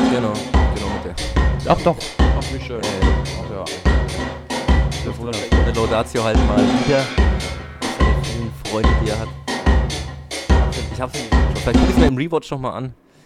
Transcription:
0.03 snare
0.34 closed hi-hat, tambourine
0.54 kick, cross-stick
0.76 closed hi-hat, tambourine
0.87 cross-stick
1.17 closed hi-hat, tambourine
1.36 kick, cross-stick
1.59 open hi-hat, tambourine
1.77 hi-hat pedal
2.00 closed hi-hat, tambourine
2.19 kick, cross-stick
2.41 closed hi-hat, tambourine
2.83 cross-stick, closed hi-hat, tambourine
3.02 kick, cross-stick
3.25 closed hi-hat, tambourine
3.66 closed hi-hat, tambourine
3.85 kick, cross-stick
4.08 closed hi-hat, tambourine
4.18 cross-stick
4.50 cross-stick, closed hi-hat, tambourine
4.68 kick, cross-stick
4.91 closed hi-hat, tambourine
5.33 closed hi-hat, tambourine
5.52 kick, cross-stick
5.74 closed hi-hat, tambourine
5.85 cross-stick
6.16 closed hi-hat, tambourine
6.35 kick, snare
6.57 snare, tambourine
6.66 snare
6.76 crash
6.98 closed hi-hat, tambourine
7.18 kick, cross-stick
7.40 closed hi-hat, tambourine
7.82 cross-stick, closed hi-hat, tambourine
8.00 kick, cross-stick
8.23 closed hi-hat, tambourine
8.65 closed hi-hat, tambourine
8.84 kick, cross-stick
9.06 closed hi-hat, tambourine
9.48 cross-stick, closed hi-hat, tambourine
9.66 kick, cross-stick
9.90 closed hi-hat, tambourine
10.31 closed hi-hat, tambourine
10.50 kick, cross-stick
10.72 closed hi-hat, tambourine
11.13 closed hi-hat, tambourine
11.32 kick, cross-stick
11.55 closed hi-hat, tambourine
11.74 kick, snare, crash
11.97 kick, snare

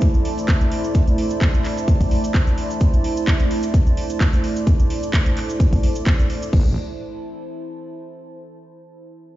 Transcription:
Already playing: A3 E4 C5 D5 A5
0.01 kick, closed hi-hat, cabasa
0.14 cabasa
0.25 open hi-hat
0.38 closed hi-hat, cabasa
0.48 kick, clap, closed hi-hat, cabasa
0.61 closed hi-hat, cabasa
0.72 open hi-hat
0.84 closed hi-hat, cabasa
0.95 kick, closed hi-hat, cabasa
1.07 closed hi-hat, cabasa
1.18 open hi-hat
1.30 closed hi-hat, cabasa
1.41 kick, clap, closed hi-hat, cabasa
1.54 cabasa
1.65 clap, open hi-hat
1.77 closed hi-hat, cabasa
1.88 kick, closed hi-hat, cabasa
2.01 kick, open hi-hat, cabasa
2.11 open hi-hat
2.24 closed hi-hat, cabasa
2.34 kick, clap, closed hi-hat, cabasa
2.47 closed hi-hat, cabasa
2.58 open hi-hat
2.70 closed hi-hat, cabasa
2.80 kick, closed hi-hat, cabasa
2.94 closed hi-hat, cabasa
3.04 open hi-hat
3.17 closed hi-hat, cabasa
3.27 kick, clap, closed hi-hat, cabasa
3.39 cabasa
3.51 open hi-hat
3.63 closed hi-hat, cabasa
3.74 kick, closed hi-hat, cabasa
3.87 cabasa
3.97 open hi-hat
4.10 closed hi-hat, cabasa
4.20 kick, clap, closed hi-hat, cabasa
4.33 closed hi-hat, cabasa
4.44 open hi-hat
4.56 closed hi-hat, cabasa
4.67 kick, closed hi-hat, cabasa
4.79 closed hi-hat, cabasa
4.90 open hi-hat
5.03 closed hi-hat, cabasa
5.13 kick, clap, closed hi-hat, cabasa
5.26 closed hi-hat, cabasa
5.37 clap, open hi-hat
5.50 closed hi-hat, cabasa
5.60 kick, closed hi-hat, cabasa
5.73 kick, open hi-hat, cabasa
5.83 open hi-hat
5.95 closed hi-hat, cabasa
6.06 kick, clap, closed hi-hat, cabasa
6.19 closed hi-hat, cabasa
6.30 open hi-hat
6.42 closed hi-hat, cabasa
6.53 A1 E4, kick, crash
6.61 C5
6.68 A5

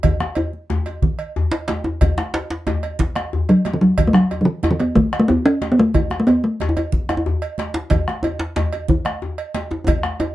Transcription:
0.03 bombo rim, bombo low, cowbell, low conga, djembe bass
0.20 bombo rim, djembe slap, high conga
0.35 cowbell, djembe tone
0.53 high conga
0.70 bombo rim, djembe slap, high conga, djembe bass
0.86 cowbell, djembe tone
1.02 bombo low, high conga, low conga
1.19 cowbell
1.36 djembe tone, djembe bass
1.51 cowbell, djembe slap
1.68 cowbell, djembe slap, high conga
1.84 djembe tone
2.01 bombo rim, bombo low, cowbell, low conga, djembe bass
2.18 bombo rim, djembe slap, high conga
2.34 cowbell, djembe slap, djembe tone
2.50 djembe slap, high conga
2.67 cowbell, djembe slap, djembe tone, high conga, djembe bass
2.83 cowbell, djembe tone
2.99 bombo low, djembe slap, low conga
3.16 bombo rim, cowbell, djembe slap, high conga
3.33 djembe slap, djembe tone, djembe bass
3.49 F#3, cowbell
3.65 cowbell, djembe slap, high conga
3.74 E3
3.81 F#3, bombo rim, djembe tone
3.98 bombo rim, bombo low, cowbell, low conga, djembe bass
4.07 A3
4.13 F#3, bombo rim, djembe slap, high conga
4.31 cowbell, djembe tone
4.41 F#3
4.45 E3, high conga
4.63 bombo rim, cowbell, djembe slap, high conga, djembe bass
4.71 E3
4.80 B3, cowbell, djembe tone
4.95 A3, bombo low, high conga, low conga
5.13 bombo rim, cowbell, djembe slap, high conga
5.20 A3
5.28 B3, djembe tone, djembe bass
5.46 C#4, cowbell
5.62 cowbell, djembe slap, high conga
5.72 B3
5.78 A3, djembe tone
5.94 bombo rim, bombo low, cowbell, low conga, djembe bass
6.10 bombo rim, djembe slap, high conga
6.20 A3
6.27 B3, cowbell, djembe tone
6.43 A3, high conga
6.60 cowbell, djembe slap, high conga, djembe bass
6.69 djembe tone
6.77 cowbell, djembe tone
6.92 bombo low, high conga, low conga
7.09 bombo rim, cowbell, djembe slap, djembe tone, high conga
7.17 djembe tone
7.26 djembe tone, djembe bass
7.42 cowbell
7.58 cowbell, djembe slap, high conga
7.74 djembe slap, djembe tone
7.90 bombo rim, bombo low, cowbell, djembe slap, low conga, djembe bass
8.08 bombo rim, djembe slap, high conga
8.23 cowbell, djembe tone
8.25 djembe tone
8.39 djembe slap, high conga
8.56 bombo rim, cowbell, djembe slap, high conga, djembe bass
8.73 cowbell, djembe tone
8.88 bombo low, high conga, djembe tone, low conga
9.05 bombo rim, cowbell, djembe slap, high conga
9.22 djembe tone
9.38 cowbell
9.54 cowbell, djembe slap, high conga
9.71 djembe tone
9.87 bombo low, cowbell, djembe slap, djembe tone, low conga, djembe bass
10.03 bombo rim, djembe slap, high conga
10.20 cowbell, djembe tone

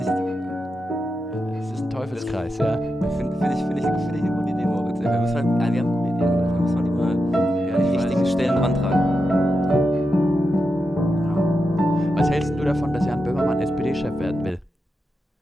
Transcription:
0.07 F#2 A#4 F#5
0.48 C#4
0.90 D#4
1.32 A2
1.76 C#4
2.19 E4
2.59 D2 A4 E5
3.01 F#3 A3 D4 D5
3.41 F#3 A3 D4 F#5
3.83 A1 A4 F#5
4.22 F#3 A3 D4
4.64 F#3 A3 D4
5.04 A#2 D5 F5
5.43 F3 A#3 D4
5.82 F3 A#3 D4
6.21 F2 D5
6.59 F3 A#3 D4
6.98 F3 A#3 D4
7.33 F#2 A#4 E5
7.74 C#3 F#3 A#3 D5
8.10 C#5
8.16 F#3 A#3 C#4
8.48 E5
8.56 C#2
8.91 F#3 A#3 C#4 F#5
9.30 F#3 A#3 C#4 E5
9.70 D2 F#4 D5
10.12 E3 F#3 D4
10.53 E3 F#3 D4
10.96 A1
11.36 E3 F#3 D4 D5
11.78 E3 F#3 D4 A5
12.19 D1 D2 A4 F#5
12.60 D3
13.01 F#3
13.38 D3 A4 E5
13.81 A3
14.20 D3

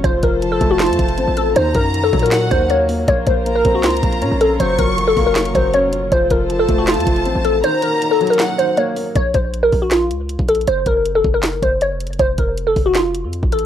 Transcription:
0.04 F1 F3 F4 A4 C5, kick, closed hi-hat
0.23 F1 F3 A#4, kick, closed hi-hat
0.42 F3 A5, closed hi-hat
0.52 A4
0.61 F1 A3, kick, closed hi-hat
0.71 F#4
0.80 F4, snare, clap, closed hi-hat
0.86 F2, closed hi-hat
0.93 closed hi-hat
0.99 F1 F3, kick, closed hi-hat
1.09 closed hi-hat
1.18 A1 C4, closed hi-hat
1.28 A1
1.37 C4 A4, closed hi-hat
1.56 D#2 D#3 A#3 C#4 F#4 C5 A#5, closed hi-hat
1.75 F#2 A#4, kick, closed hi-hat
1.94 D#3, closed hi-hat
2.04 A4
2.13 A#2 F#3, kick, closed hi-hat
2.19 A#4, closed hi-hat
2.26 closed hi-hat
2.32 F#5, snare, clap, closed hi-hat
2.51 D#2 D#3 C5, kick, closed hi-hat
2.70 A#3 C#5, closed hi-hat
2.89 A#3, open hi-hat
3.08 A#1 A#3 F4 A#4 C5 C#5, kick, closed hi-hat
3.27 A#1 A#3 C5, kick, closed hi-hat
3.46 A#3 A#5, closed hi-hat
3.55 A#4
3.65 A#1 C4, kick, closed hi-hat
3.75 F#4
3.84 C#2 F4, snare, clap, closed hi-hat
3.90 closed hi-hat
3.97 closed hi-hat
4.03 A#1 A#3, kick, closed hi-hat
4.13 closed hi-hat
4.22 A#2 C#4, closed hi-hat
4.31 A#1
4.41 C#4 A4, closed hi-hat
4.60 F#1 F#3 C#4 A#4 C5 C#6, closed hi-hat
4.79 F#1 F#3 A#4, kick, closed hi-hat
4.98 F#3, closed hi-hat
5.08 A4
5.17 F#1 A#3, kick, open hi-hat
5.26 A#4
5.36 F1, snare, clap, closed hi-hat
5.45 F#1, closed hi-hat
5.55 F#1 F#3 C5, kick, closed hi-hat
5.74 C#4 C#5, closed hi-hat
5.83 F1
5.93 C#4, closed hi-hat
5.98 F#1
6.12 F1 F3 F4 A4 C5, kick, closed hi-hat
6.30 F1 F3 A#4, kick, closed hi-hat
6.50 F3 A5, closed hi-hat
6.59 A4
6.69 F1 A3, kick, closed hi-hat
6.78 F#4
6.87 F4, snare, clap, closed hi-hat
6.94 F2, closed hi-hat
7.00 closed hi-hat
7.07 F1 F3, kick, closed hi-hat
7.16 closed hi-hat
7.25 A1 C4, closed hi-hat
7.35 A1
7.45 C4 A4, closed hi-hat
7.64 D#3 A#3 C#4 F#4 C5 A#5, closed hi-hat
7.82 D#3 A#4, closed hi-hat
8.02 D#3, closed hi-hat
8.11 A4
8.21 F#3, closed hi-hat
8.27 A#4, closed hi-hat
8.33 closed hi-hat
8.39 F#5, snare, clap, closed hi-hat
8.58 D#3 C5, closed hi-hat
8.77 A#3 C#5, closed hi-hat
8.96 A#3, open hi-hat
9.16 A#1 C#5, kick, closed hi-hat
9.34 A#1 C5, kick, closed hi-hat
9.54 closed hi-hat
9.63 A#4
9.72 A#1, kick, open hi-hat
9.82 F#4
9.91 F4, snare, clap, closed hi-hat
10.11 C#2, closed hi-hat
10.29 closed hi-hat
10.39 A#1, kick
10.48 A4, closed hi-hat, open hi-hat
10.55 closed hi-hat
10.61 closed hi-hat
10.67 F#1 C5, closed hi-hat
10.86 F#1 A#4, kick, closed hi-hat
11.06 closed hi-hat
11.15 A4
11.24 F#1, kick
11.34 A#4
11.43 F1, snare, clap, closed hi-hat
11.53 F#1
11.62 F#1 C5, kick, closed hi-hat
11.81 C#5, closed hi-hat
11.91 F1
12.00 closed hi-hat
12.05 F#1, closed hi-hat
12.13 closed hi-hat
12.19 F1 C5, kick, closed hi-hat
12.38 F1 A#4, kick, closed hi-hat
12.57 closed hi-hat
12.67 A4
12.76 F1, kick, open hi-hat
12.86 F#4
12.95 F4, snare, clap, closed hi-hat
13.15 closed hi-hat
13.24 F2
13.33 closed hi-hat
13.43 A1, kick
13.52 A4, closed hi-hat, open hi-hat
13.59 closed hi-hat

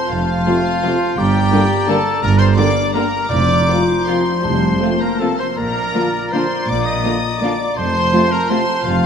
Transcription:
Already playing: C5 A5
0.10 F1 F2 F4 F5
0.46 C3 F3 A3 C4 F4
0.83 C3 F3 A3 C4 F4
1.17 G1 G2 G4 D5 G5 A#5
1.52 D3 G3 A#3 D4 A#4
1.87 D3 G3 A#3 D4 A4 A#4 A5
2.22 G1 G2 A#4 A#5
2.39 C5 C6
2.56 D3 G3 A#3 D4 A#4 D5 D6
2.94 D3 G3 A#3 D4 A#4 A#5
3.30 F1 F2 C5 D5 A#5 D6
3.68 C3 F3 A#3 C4 F4
4.07 C3 F3 A#3 C4 F4 C5 C6
4.44 F1 F2 G3 A5
4.81 C3 F3 A3 C4 F4
5.00 A#3 A#4 A#5
5.19 C3 F3 A3 C4 F4 A4 A5
5.39 C5 C6
5.56 A#1 A#2 A#4 D5 A#5
5.93 D3 F3 A#3 D4 F4
6.31 D3 F3 A#3 D4 F4 C5 C6
6.68 A#1 A#2 D5 D6
6.86 D#5 D#6
7.03 D3 F3 A#3 D4 F4
7.41 D3 F3 A#3 D4 F4 D5 D6
7.77 F1 F2 C5 A5 C6
8.12 C3 F3 A3 C4 F4
8.32 A#4 A#5
8.49 C3 F3 A3 C4 F4 C5 C6
8.85 F1 F2 F4 F5

